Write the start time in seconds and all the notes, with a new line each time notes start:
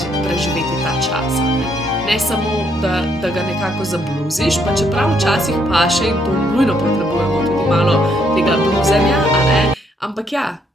0.00 D2 D3 G3 D4 G4 B4 F5
0.14 G5
0.26 G#5
0.53 C2 C3 G3 D#4 G4 C5 A#5
0.81 G#5
0.94 G5
1.07 C2 C3 C4 A4 D#5
1.22 F5
1.34 G5
1.61 A#1 A#2 C#4 F4 A#4 C#5 G#5
1.88 G5
2.02 F5
2.16 D#2 C4 D#4 G#4 D#5
2.31 G5
2.43 G#5
2.71 A#3 D#4 A#4 D#5 A#5
2.86 F5
2.99 G5
3.27 G#1 G#2 C4 D#4 G#4 D#5 G#5
4.38 D#2 G#2 D#3 D#4 D#5
4.52 F2 F3 F4 F5
4.66 G1 G2 G3 G4 G5
4.93 G#1 G#2 G#3 G#4 C#5 G#5
5.20 G1 G2 G3 G4 G5
5.34 F2 F3 F4 F5
5.47 D#2 D#3 D#4 C5 D#5
5.75 F1 F2 F3 F4 F5
6.02 D#2 D#3 D#4 A#4 D#5
6.28 C#2 C#3 C#4 C#5
6.56 G#1 G#2 D#3 C4 C5 G#5
6.70 C#4 C#5
6.84 G#3 C4 D#4 D#5
7.11 G1 G2 F4 A#4 C#5 F5 A#5
7.39 A#3 C#4 D#4 D#5
7.52 C#4 C#5
7.65 G#1 G#2 C4 G#4 C5 G#5
7.91 G#3 C4 C#4 C#5
8.17 D#2 D#4 C5 D#5
8.43 G#3 C4 G4 G5
8.71 D2 D3 F4 B4 D5 F5 G5
8.84 G4 G5
8.98 G3 B3 G#4 G#5
9.24 C2 C3 D#3 A#4 C5 D#5 G5 A#5
9.52 D#3 C4 G#4 G#5
9.65 G4 G5